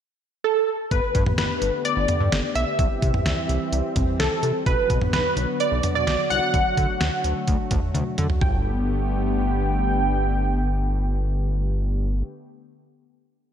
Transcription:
0.44 0.93 A4 medium
0.91 1.01 G1 loud
0.91 2.77 D3 medium
0.91 2.77 A3 medium
0.91 2.77 B3 medium
0.91 4.63 G4 medium
0.91 1.35 B4 medium
0.91 kick loud
0.91 closed hi-hat medium
1.15 1.24 G2 loud
1.15 kick medium
1.15 closed hi-hat medium
1.26 mid tom medium
1.38 1.48 G1 loud
1.38 1.82 B4 medium
1.38 snare loud
1.38 closed hi-hat medium
1.62 1.71 G1 medium
1.62 closed hi-hat medium
1.85 2.58 D5 loud
1.85 closed hi-hat medium
1.97 2.06 G1 medium
2.08 closed hi-hat medium
2.08 mid tom medium
2.20 2.30 G2 medium
2.32 2.41 G1 loud
2.32 snare loud
2.32 closed hi-hat medium
2.55 2.65 B1 loud
2.55 4.24 E5 loud
2.55 closed hi-hat medium
2.79 2.88 C2 loud
2.79 4.64 E3 medium
2.79 4.64 G3 medium
2.79 4.64 C4 medium
2.79 kick loud
2.79 closed hi-hat medium
3.02 3.12 C3 medium
3.02 kick medium
3.02 closed hi-hat medium
3.14 mid tom medium
3.26 3.35 C2 loud
3.26 snare loud
3.26 closed hi-hat medium
3.49 3.58 C2 loud
3.49 closed hi-hat medium
3.72 3.82 C2 loud
3.72 closed hi-hat medium
3.96 4.05 C2 loud
3.96 kick medium
3.96 closed hi-hat medium
3.96 mid tom medium
4.19 4.29 C2 loud
4.19 4.63 A4 medium
4.19 snare loud
4.19 closed hi-hat medium
4.43 4.52 C3 medium
4.43 closed hi-hat medium
4.66 4.76 B1 loud
4.66 8.38 D3 medium
4.66 8.38 F#3 medium
4.66 6.52 B3 medium
4.66 8.38 F#4 medium
4.66 5.12 B4 loud
4.66 kick loud
4.66 closed hi-hat medium
4.90 4.99 B2 loud
4.90 kick medium
4.90 closed hi-hat medium
5.02 mid tom medium
5.13 5.22 B1 loud
5.13 5.62 B4 loud
5.13 snare loud
5.13 closed hi-hat medium
5.37 5.46 B1 medium
5.37 closed hi-hat medium
5.60 5.94 D5 loud
5.60 closed hi-hat medium
5.72 5.81 B1 medium
5.83 closed hi-hat medium
5.83 mid tom medium
5.95 6.04 B2 loud
5.95 6.06 D5 loud
6.07 6.16 B1 loud
6.07 6.29 D5 loud
6.07 snare loud
6.07 closed hi-hat medium
6.30 6.40 C2 medium
6.30 7.90 F#5 loud
6.30 closed hi-hat medium
6.54 6.63 D2 medium
6.54 8.40 A3 medium
6.54 kick loud
6.54 closed hi-hat medium
6.77 6.87 D3 loud
6.77 kick medium
6.77 closed hi-hat medium
7.01 7.10 D2 loud
7.01 snare loud
7.01 closed hi-hat medium
7.24 7.34 D2 loud
7.24 closed hi-hat medium
7.48 7.57 D2 loud
7.48 kick medium
7.48 closed hi-hat medium
7.71 7.80 D2 loud
7.71 kick medium
7.71 closed hi-hat medium
7.71 mid tom medium
7.95 8.04 D2 loud
7.95 closed hi-hat medium
7.95 high tom medium
8.18 8.27 D3 loud
8.18 closed hi-hat medium
8.18 mid tom medium
8.30 floor tom medium
8.41 12.23 G1 medium
8.41 12.23 D3 medium
8.41 12.23 A3 medium
8.41 12.23 B3 medium
8.41 12.23 G4 medium
8.41 12.23 G5 loud
8.41 kick loud
8.41 floor tom loud

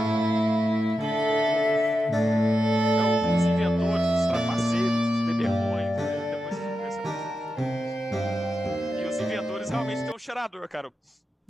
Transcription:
0.00 0.97 A2 medium
0.00 0.99 A2 medium
0.00 0.97 C#4 soft
0.00 1.00 E4 medium
0.00 0.97 A4 soft
0.07 0.16 E5 medium
0.15 0.24 F5 medium
0.22 0.32 E5 medium
0.30 0.42 F5 medium
0.40 0.49 E5 medium
0.48 0.58 F5 medium
0.56 1.00 E5 medium
1.01 2.09 D3 medium
1.01 2.11 D3 medium
1.01 2.00 A4 medium
1.01 2.15 E5 loud
2.13 3.21 A2 medium
2.13 3.19 A2 medium
2.13 2.93 D4 soft
2.13 3.74 A4 medium
2.13 2.93 A4 soft
2.13 4.34 D5 medium
3.23 4.31 F2 medium
3.23 4.30 F2 medium
3.79 4.35 E5 medium
4.33 5.41 A#2 medium
4.33 5.40 A#2 medium
4.33 5.13 D4 soft
4.33 5.14 A4 soft
4.33 5.43 D5 medium
5.43 5.93 G2 soft
5.43 5.94 G2 medium
5.43 5.93 G4 medium
5.43 6.74 D5 medium
5.97 6.47 D3 medium
5.97 6.47 D3 soft
5.97 6.75 D4 soft
5.97 6.76 G4 soft
5.97 6.52 A4 medium
6.51 7.01 G3 medium
6.51 7.01 G3 soft
6.51 7.58 A#4 medium
6.78 7.04 F5 medium
7.04 7.54 D#3 medium
7.04 7.54 D#3 soft
7.04 7.44 D4 soft
7.04 7.44 G4 soft
7.04 7.59 A5 medium
7.58 8.08 C3 medium
7.58 8.08 C3 soft
7.58 9.68 C5 medium
7.58 8.65 G5 medium
8.11 8.61 G2 medium
8.11 8.61 G2 soft
8.11 8.89 D#4 soft
8.11 8.90 G4 soft
8.64 9.14 D#2 medium
8.64 9.15 D#2 soft
8.64 8.93 F5 medium
8.92 9.21 D5 medium
9.19 9.68 A2 soft
9.19 9.68 A2 medium
9.19 9.57 D#4 soft
9.19 9.57 G4 soft
9.19 9.71 D#5 medium
9.71 10.12 C3 soft
9.71 10.12 C3 medium
9.71 10.12 A4 medium
9.71 10.12 D5 medium

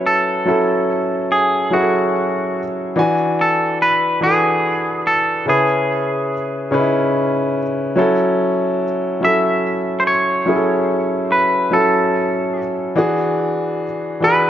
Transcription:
0.00 0.45 F#3 medium
0.00 0.47 C#4 medium
0.00 0.48 E4 medium
0.00 0.10 B4 medium
0.06 1.31 A4 medium
0.45 1.33 F#3 medium
0.45 1.34 C#4 medium
0.45 1.34 E4 medium
0.45 1.35 A4 medium
1.32 1.74 G#4 medium
1.71 2.58 F#3 medium
1.71 2.59 C#4 medium
1.71 2.59 E4 medium
1.71 2.62 F#4 medium
1.71 1.79 G#4 medium
1.80 2.63 A4 medium
2.96 3.83 E3 medium
2.96 3.84 D4 medium
2.96 3.85 F#4 medium
2.96 3.85 G#5 medium
3.41 3.78 A4 medium
3.82 4.23 B4 medium
4.21 5.08 E3 medium
4.21 5.09 D4 medium
4.21 5.10 F#4 medium
4.21 5.07 G#4 medium
4.21 4.29 A4 medium
4.30 5.13 B4 medium
5.07 5.49 A4 medium
5.46 6.33 C#3 medium
5.46 6.34 C#4 medium
5.46 6.34 E4 medium
5.46 7.11 G#4 medium
5.46 6.35 B4 medium
6.71 7.58 C#3 medium
6.71 7.59 C#4 medium
6.71 6.79 D#4 soft
6.71 7.60 B4 medium
6.79 7.63 E4 medium
7.96 8.83 F#3 medium
7.96 8.84 C#4 medium
7.96 8.85 E4 medium
7.96 8.85 A4 medium
9.21 10.08 F#3 medium
9.21 10.09 C#4 medium
9.21 10.09 E4 medium
9.21 10.10 A4 medium
9.21 9.99 E5 medium
10.00 10.06 C5 medium
10.07 11.31 C#5 medium
10.46 11.33 F#3 medium
10.46 11.34 C#4 medium
10.46 11.35 E4 medium
10.46 10.54 G#4 medium
10.56 11.38 A4 medium
11.32 11.74 B4 medium
11.71 12.58 F#3 medium
11.71 12.59 C#4 medium
11.71 12.59 E4 medium
11.71 12.62 A4 medium
11.71 12.60 A4 medium
12.96 13.83 E3 medium
12.96 13.84 D4 medium
12.96 13.84 F#4 medium
12.96 13.85 G#4 medium
14.20 14.49 E3 medium
14.20 14.49 D4 medium
14.20 14.49 F#4 medium
14.20 14.49 G#4 medium
14.20 14.49 B4 medium

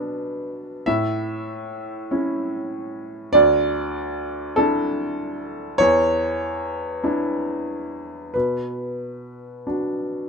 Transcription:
0.00 0.82 B2 medium
0.00 0.82 B3 soft
0.00 0.82 D4 soft
0.00 0.87 B4 medium
0.86 3.31 A2 medium
0.86 3.34 E5 medium
2.11 3.31 C#4 soft
2.11 3.31 E4 soft
3.33 5.76 D2 medium
3.33 4.56 D5 loud
4.56 5.76 D4 medium
4.56 5.76 E4 medium
4.56 5.79 A4 medium
5.78 8.30 E2 medium
5.78 8.33 C#5 loud
7.04 8.30 D4 soft
7.04 8.30 E4 medium
8.34 10.29 B2 soft
8.34 9.65 B4 medium
9.67 10.29 D4 soft
9.67 10.29 F#4 soft

